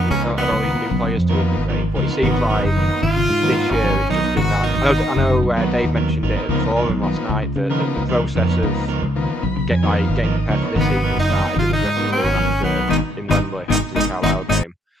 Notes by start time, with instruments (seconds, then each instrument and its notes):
Already playing: clean electric guitar A#4
0.00 clean electric guitar B3 D#4
0.10 fingered electric bass C#2, clean electric guitar C#3, transistor combo organ F3 A#3 B3 D#4, trumpet C#4, tenor saxophone C#4
0.25 muted clean electric guitar stroke
0.37 clean electric guitar F3 B3 D#4 A#4, tenor saxophone B3, trumpet B3
0.52 fingered electric bass C#2, muted clean electric guitar stroke
0.63 clean electric guitar D#3, transistor combo organ F3 A#3 B3 D#4
0.77 muted clean electric guitar stroke
0.90 fingered electric bass B1, clean electric guitar C#3, muted clean electric guitar stroke
1.03 clean electric guitar C#3, muted clean electric guitar stroke
1.16 fingered electric bass F2, muted clean electric guitar stroke
1.29 clean electric guitar D#3 F3 B3 D#4 A#4, transistor combo organ F3 A#3 B3 D#4
1.43 muted clean electric guitar stroke
1.57 fingered electric bass G#1
1.68 clean electric guitar F3 B3 D#4 A#4
1.83 muted clean electric guitar stroke
1.95 fingered electric bass C#2, clean electric guitar C#3 F3 B3 D#4 A#4
2.09 transistor combo organ B3 F4, clean electric guitar B3 D#4 A#4
2.22 fingered electric bass G#1, clean electric guitar C#3 F#3 B3 D#4 A#4, transistor combo organ F#3 A#3 B3 D#4, tenor saxophone B3, trumpet B3
2.36 muted clean electric guitar stroke
2.49 clean electric guitar F#3 B3 D#4 A#4
2.64 fingered electric bass F#1, tenor saxophone D#4, trumpet D#4, muted clean electric guitar stroke
2.77 clean electric guitar D#3, transistor combo organ F#3 A#3 B3 D#4
2.90 muted clean electric guitar stroke
3.02 fingered electric bass G#1, clean electric guitar C#3, tenor saxophone F4, trumpet F4, muted clean electric guitar stroke
3.16 clean electric guitar C#3, muted clean electric guitar stroke
3.29 fingered electric bass G#2, muted clean electric guitar stroke
3.42 clean electric guitar D#3 F#3 B3 D#4 A#4, transistor combo organ F#3 A#3 B3 D#4
3.56 muted clean electric guitar stroke
3.70 fingered electric bass G#1, tenor saxophone C#4, trumpet C#4
3.82 clean electric guitar F3 F#3 B3 D#4 A#4
3.97 muted clean electric guitar stroke
4.09 fingered electric bass B1, clean electric guitar D#3 F#3 B3 D#4 A#4, tenor saxophone D#4, trumpet D#4
4.23 transistor combo organ B3 D#4, clean electric guitar B3 D#4 A#4
4.36 fingered electric bass G#1, clean electric guitar C#3, transistor combo organ F#3 A#3 B3 D#4, tenor saxophone F#4, trumpet F#4
4.50 muted clean electric guitar stroke
4.62 clean electric guitar F#3 B3 D#4 A#4, tenor saxophone D#4, trumpet D#4
4.76 fingered electric bass G#1, muted clean electric guitar stroke
4.89 clean electric guitar D#3, transistor combo organ F#3 A#3 B3 D#4
5.03 muted clean electric guitar stroke
5.16 fingered electric bass F#1, clean electric guitar C#3, muted clean electric guitar stroke
5.30 clean electric guitar C#3, muted clean electric guitar stroke
5.43 fingered electric bass B1, muted clean electric guitar stroke
5.56 clean electric guitar D#3 F#3 B3 D#4, transistor combo organ F#3 A#3 B3 D#4, muted clean electric guitar stroke
5.70 muted clean electric guitar stroke
5.84 fingered electric bass D#2
5.95 clean electric guitar F3 F#3 B3 D#4 A#4
6.10 muted clean electric guitar stroke
6.23 fingered electric bass G#1, clean electric guitar D#3 F#3 B3 D#4 A#4
6.36 transistor combo organ B3 D#4, clean electric guitar B3 D#4 A#4
6.49 fingered electric bass C#2, clean electric guitar C#3 F3 B3 D#4 A#4, transistor combo organ F3 A#3 B3 D#4
6.63 muted clean electric guitar stroke
6.76 clean electric guitar F3 B3 D#4 A#4
6.89 fingered electric bass B1, muted clean electric guitar stroke
7.02 clean electric guitar D#3, transistor combo organ F3 A#3 B3 D#4
7.17 muted clean electric guitar stroke
7.29 fingered electric bass C#2, clean electric guitar C#3, muted clean electric guitar stroke
7.42 clean electric guitar C#3, muted clean electric guitar stroke
7.56 fingered electric bass C#3, muted clean electric guitar stroke
7.70 clean electric guitar D#3 F3 B3 D#4 A#4, transistor combo organ F3 A#3 B3 D#4
7.83 muted clean electric guitar stroke
7.97 fingered electric bass C#2
8.09 clean electric guitar F3 B3 D#4 A#4
8.23 muted clean electric guitar stroke
8.35 fingered electric bass F2, clean electric guitar C#3 F3 B3 D#4 A#4
8.49 transistor combo organ B3 C#4, clean electric guitar B3 D#4 A#4
8.62 fingered electric bass C#2, clean electric guitar C#3, transistor combo organ F3 A#3 B3 D#4
8.77 muted clean electric guitar stroke
8.88 clean electric guitar F3 B3 D#4 A#4
9.03 fingered electric bass C#2, muted clean electric guitar stroke
9.15 clean electric guitar D#3, transistor combo organ F3 A#3 B3 D#4
9.30 muted clean electric guitar stroke
9.42 fingered electric bass B1, clean electric guitar C#3, transistor combo organ B5, muted clean electric guitar stroke
9.56 clean electric guitar C#3, muted clean electric guitar stroke
9.69 fingered electric bass F2, transistor combo organ G#5, muted clean electric guitar stroke
9.83 clean electric guitar D#3 F3 B3 D#4 A#4, transistor combo organ F3 A#3 B3 D#4
9.96 transistor combo organ F5, muted clean electric guitar stroke
10.09 fingered electric bass G#1
10.22 clean electric guitar F3 B3 D#4 A#4, transistor combo organ D#5
10.37 muted clean electric guitar stroke
10.49 fingered electric bass C#2, clean electric guitar C#3 F3 B3 D#4 A#4, transistor combo organ C#5
10.62 transistor combo organ B3 D#4, clean electric guitar B3 D#4 A#4
10.75 fingered electric bass G#1, clean electric guitar C#3 F#3 B3 D#4 A#4, transistor combo organ F#3 A#3 B3 D#4
10.80 trumpet B3, tenor saxophone B3
10.91 muted clean electric guitar stroke
11.03 clean electric guitar F#3 B3 D#4 A#4
11.17 fingered electric bass F#1, tenor saxophone D#4, trumpet D#4, muted clean electric guitar stroke
11.29 clean electric guitar D#3, transistor combo organ F#3 A#3 B3 D#4
11.44 muted clean electric guitar stroke
11.56 fingered electric bass G#1, clean electric guitar C#3, trumpet F4, tenor saxophone F4, muted clean electric guitar stroke
11.70 clean electric guitar C#3, tenor saxophone D#4, trumpet D#4, muted clean electric guitar stroke
11.83 fingered electric bass G#2, muted clean electric guitar stroke
11.96 transistor combo organ F#3 A#3 B3 D#4, clean electric guitar F#3 B3 D#4 A#4
12.10 tenor saxophone C#4, trumpet C#4, muted clean electric guitar stroke
12.24 fingered electric bass G#1
12.35 clean electric guitar F3 F#3 B3 A#4, muted clean electric guitar stroke
12.50 muted clean electric guitar stroke
12.62 fingered electric bass B1, clean electric guitar D#3 F#3 B3 D#4 A#4, tenor saxophone B3, trumpet B3
12.76 transistor combo organ B3 F#4, clean electric guitar B3 D#4 A#4
12.89 fingered electric bass G#1, clean electric guitar G#2 B2 D#3 D#4 F#4 G#4, transistor combo organ G#3 B3 D#4, tenor saxophone D#4, trumpet D#4
13.29 fingered electric bass G#1, clean electric guitar G#2 B2 D#3 D#4 F#4 G#4, transistor combo organ G#3 B3 D#4, tenor saxophone D#4, trumpet D#4
13.68 fingered electric bass G#1, clean electric guitar G#2 B2 D#3 D#4 F#4 G#4, transistor combo organ G#3 B3 D#4, tenor saxophone D#4, trumpet D#4
13.95 fingered electric bass G#1, clean electric guitar G#2 B2 D#3 D#4 F#4 G#4, transistor combo organ G#3 B3 D#4, tenor saxophone D#4, trumpet D#4
14.22 fingered electric bass G#1, clean electric guitar G#2 B2 D#3 D#4 F#4 G#4, transistor combo organ G#3 B3 D#4, tenor saxophone D#4, trumpet D#4
14.48 fingered electric bass G#1, clean electric guitar G#2 B2 D#3 D#4 F#4 G#4, transistor combo organ G#3 B3 D#4, tenor saxophone D#4, trumpet D#4